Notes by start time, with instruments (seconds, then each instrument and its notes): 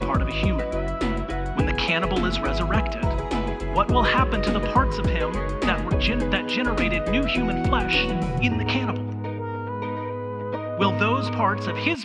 Already playing: analog synth pad F#3 E4 B4, tine electric piano C#4 E4 F#4 B4, analog synth lead C#5
0.01 clean electric guitar E4 F#4 B4, closed hi-hat
0.14 analog synth bass G#1, analog synth lead D#5, muted clean electric guitar stroke, kick, closed hi-hat
0.30 muted clean electric guitar stroke, closed hi-hat
0.43 muted clean electric guitar stroke, kick, closed hi-hat
0.59 clean electric guitar E4 F#4 B4, closed hi-hat
0.71 analog synth bass F#1, horn section F#3 B3 E4 B4, clean electric guitar E4 F#4 B4, analog synth lead E5, closed hi-hat
0.87 muted clean electric guitar stroke, closed hi-hat
1.00 analog synth bass F#1, horn section F#3 B3 E4 B4, snare, closed hi-hat, tambourine
1.16 muted clean electric guitar stroke, closed hi-hat
1.29 analog synth bass F#1, clean electric guitar E4 F#4 B4, analog synth lead F#5, closed hi-hat
1.45 muted clean electric guitar stroke, closed hi-hat
1.57 analog synth bass F#1, tine electric piano B3 E4 G#4 B4, clean electric guitar E4 G#4 B4, analog synth pad G#4, analog synth lead G#5, kick, closed hi-hat
1.75 closed hi-hat
1.87 analog synth lead E5, muted clean electric guitar stroke, closed hi-hat
2.02 analog synth bass F#1, clean electric guitar E4 G#4 B4, closed hi-hat
2.16 analog synth bass F#1, muted clean electric guitar stroke, snare, closed hi-hat, tambourine
2.31 muted clean electric guitar stroke, closed hi-hat
2.44 analog synth bass G#1, clean electric guitar E4 G#4 B4, synth bell F#5, closed hi-hat
2.60 muted clean electric guitar stroke, closed hi-hat
2.73 clean electric guitar E4 G#4 B4, synth bell G#5, kick, closed hi-hat
2.89 muted clean electric guitar stroke, closed hi-hat
3.02 analog synth bass F#1, horn section G#3 B3 E4 B4, synth bell A#5, muted clean electric guitar stroke, kick, closed hi-hat
3.18 clean electric guitar E4 G#4 B4, closed hi-hat
3.31 analog synth bass F#1, horn section G#3 B3 E4 B4, synth bell G#5, snare, closed hi-hat, tambourine
3.47 clean electric guitar E4 G#4 B4, closed hi-hat
3.60 analog synth bass F#1, clean electric guitar E4 G#4 B4, closed hi-hat
3.76 muted clean electric guitar stroke, closed hi-hat
3.88 analog synth bass F#1, analog synth pad G#3 B3 D#4, tine electric piano D#4 F#4 G#4 B4, analog synth lead D#5, muted clean electric guitar stroke, kick, closed hi-hat
4.05 clean electric guitar D#4 G#4 B4, closed hi-hat
4.17 clean electric guitar D#4 G#4 B4, analog synth lead C#5, kick, closed hi-hat
4.34 analog synth bass F#1, analog synth lead D#5, muted clean electric guitar stroke, closed hi-hat
4.47 analog synth bass F#1, muted clean electric guitar stroke, snare, closed hi-hat, tambourine
4.63 clean electric guitar D#4 G#4 B4, closed hi-hat
4.76 analog synth bass G#1, analog synth lead B4, muted clean electric guitar stroke, kick, closed hi-hat
4.92 muted clean electric guitar stroke, closed hi-hat
5.04 muted clean electric guitar stroke, kick, closed hi-hat
5.20 clean electric guitar D#4 G#4 B4, closed hi-hat
5.33 analog synth bass F#1, horn section D#3 G#3 B3 G#4, clean electric guitar D#4 G#4 B4, analog synth lead C#5, closed hi-hat
5.49 muted clean electric guitar stroke, closed hi-hat
5.62 analog synth bass F#1, horn section D#3 G#3 B3 G#4, analog synth lead D#5, snare, closed hi-hat, tambourine
5.78 muted clean electric guitar stroke, closed hi-hat
5.90 analog synth bass F#1, tine electric piano B3 D#4 G#4 B4, analog synth pad B3 D#4, clean electric guitar D#4 G#4 B4, analog synth lead C#5, kick, closed hi-hat
6.07 muted clean electric guitar stroke, closed hi-hat
6.20 clean electric guitar D#4 G#4 B4, analog synth lead B4, closed hi-hat
6.36 closed hi-hat
6.49 muted clean electric guitar stroke, closed hi-hat
6.65 analog synth bass F#1, clean electric guitar D#4 G#4 B4, analog synth lead D#5, closed hi-hat
6.77 analog synth bass F#1, muted clean electric guitar stroke, snare, closed hi-hat, tambourine
6.94 muted clean electric guitar stroke, closed hi-hat
7.06 analog synth bass F#1, clean electric guitar D#4 G#4 B4, closed hi-hat
7.23 analog synth lead E5, muted clean electric guitar stroke, closed hi-hat
7.35 analog synth bass E1, tine electric piano E3 B3 E4 F#4 B4, analog synth pad E3 F#4, clean electric guitar E4 F#4 B4, analog synth lead F#5, closed hi-hat
7.51 muted clean electric guitar stroke, closed hi-hat
7.64 analog synth bass E1, horn section F#3 B3 F#4, muted clean electric guitar stroke, kick, closed hi-hat
7.80 clean electric guitar E4 F#4 B4, closed hi-hat
7.93 analog synth bass E1, horn section F#3 B3 F#4, muted clean electric guitar stroke, closed hi-hat, high tom
8.09 clean electric guitar E4 F#4 B4, closed hi-hat, mid tom
8.22 analog synth bass E1, clean electric guitar E4 F#4 B4, mid tom, open hi-hat
8.37 muted clean electric guitar stroke, closed hi-hat, floor tom
8.50 tine electric piano G#2 B3 D#4 G#4 A#5, analog synth pad G#3 B3, muted clean electric guitar stroke
8.66 clean electric guitar B3 D#4 A#4
8.79 clean electric guitar B3 D#4 A#4
8.95 muted clean electric guitar stroke
9.08 muted clean electric guitar stroke
9.24 clean electric guitar B3 D#4 A#4
9.38 analog synth lead A#4, muted clean electric guitar stroke
9.54 muted clean electric guitar stroke
9.67 analog synth lead B4, muted clean electric guitar stroke
9.82 clean electric guitar B3 D#4 A#4
9.95 clean electric guitar B3 D#4 A#4
10.11 muted clean electric guitar stroke
10.40 muted clean electric guitar stroke
10.53 clean electric guitar B3 D#4 A#4, analog synth lead D#5
10.68 muted clean electric guitar stroke
10.80 tine electric piano G#2 B3 D#4 G#4 A#5, clean electric guitar B3 D#4 A#4, analog synth lead D#5
11.10 muted clean electric guitar stroke
11.26 clean electric guitar B3 D#4 A#4
11.39 analog synth lead C#5, muted clean electric guitar stroke
11.55 muted clean electric guitar stroke
11.68 clean electric guitar B3 D#4 A#4, analog synth lead B4
11.84 muted clean electric guitar stroke